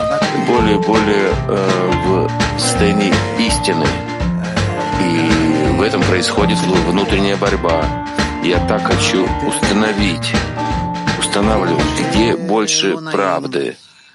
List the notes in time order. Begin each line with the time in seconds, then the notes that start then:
Already playing: C3 D#5
0.08 muted upright bass stroke, snare
0.16 snare
0.21 A1 D#3 A3 C4 F4 G4, snare, hi-hat pedal
0.44 C2 C4 F4 A4, snare
0.52 snare
0.56 F1 F2, kick, snare
0.81 muted upright bass stroke, snare
0.93 F1 D#3 A3 C4 F4, snare, hi-hat pedal
1.16 C4 F4, muted upright bass stroke, snare
1.25 snare
1.30 A1 C3, kick, snare
1.39 G4
1.53 muted upright bass stroke, snare
1.62 snare
1.67 A1 D#3 A3 C4 F4, snare, hi-hat pedal
1.88 A1 C4 D4 F4, floor tom
2.03 A#1 A#2, kick, snare
2.26 muted upright bass stroke, snare
2.39 D2 D3 A#3 D4 F4, kick, snare, hi-hat pedal
2.62 C4 D4 F4, muted upright bass stroke, snare
2.69 snare
2.75 F2, kick, snare
2.98 muted upright bass stroke, snare
3.11 G2 D3 A#3 D4 F4, kick, snare, hi-hat pedal
3.33 D4 F4, muted upright bass stroke, snare
3.47 A#1 A#2 D4, kick, snare
3.71 muted upright bass stroke, snare
3.83 F2 D3 A#3 D4 F4, kick, snare, hi-hat pedal
4.06 D4 F4, muted upright bass stroke, snare
4.20 F2 G2, kick, snare
4.43 A#2, snare
4.56 G2 D3 A#3 D4 F4, kick, snare, hi-hat pedal
4.69 F4
4.77 D4, muted upright bass stroke, snare
4.86 snare
4.92 A#1 A#2, kick, snare
5.15 muted upright bass stroke, snare
5.28 D2 D3 A#3 D4 F4, kick, snare, hi-hat pedal
5.49 C4 D4 F4, muted upright bass stroke, snare
5.64 F2 A2, kick, snare
5.88 muted upright bass stroke, snare
5.99 G2 A#3, kick, snare, hi-hat pedal
6.24 muted upright bass stroke, snare
6.34 F1 F2 D4, kick, snare
6.61 muted upright bass stroke, snare
6.73 C2 D#3 A3 C4 F4, kick, snare, hi-hat pedal
6.97 muted upright bass stroke, snare
7.04 snare
7.08 D2 C3, kick, snare
7.32 F2, snare
7.45 C2 D#3 A3 C4 F4, kick, snare, hi-hat pedal
7.69 C4 D4 F4, muted upright bass stroke, floor tom
7.82 A#1 A#2, kick, snare
8.05 muted upright bass stroke, snare
8.18 D2 D3 A#3 D4 F4, kick, snare, hi-hat pedal
8.41 muted upright bass stroke, snare
8.48 snare
8.53 F2 C4, kick, snare
8.77 muted upright bass stroke, snare
8.90 G2 D3 A#3 D4 F4, kick, snare, hi-hat pedal
9.13 D4 F4, muted upright bass stroke, snare
9.26 D#2 D#3 D4, kick, snare
9.49 muted upright bass stroke, snare
9.62 A#2 D#3 A#3 D#4 G4, kick, snare, hi-hat pedal
9.84 D#4 G4, muted upright bass stroke, snare
9.92 snare
9.98 A#2 C3, kick, snare
10.21 snare
10.33 E2 D#3 A#3 D#4 G4, kick, snare, hi-hat pedal
10.56 D4 D#4 G4, muted upright bass stroke, snare
10.64 snare
10.70 F1 F2, kick, snare
10.93 muted upright bass stroke, snare
11.05 A1 D#3 A3 C4 F4, kick, snare, hi-hat pedal
11.29 C4 F4, muted upright bass stroke, snare
11.42 C2 C3 C4, kick, snare
11.65 D4, muted upright bass stroke, snare
11.78 D2 D#3 A3 C4 D#4 F4, kick, snare, hi-hat pedal
12.00 C4 F4, muted upright bass stroke, snare
12.09 snare
12.14 A#1 A#2 D4, kick, snare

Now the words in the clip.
более и более э, в состоянии истины. И в этом происходит внутренняя борьба. Я так хочу установить, устанавливать, где больше правды,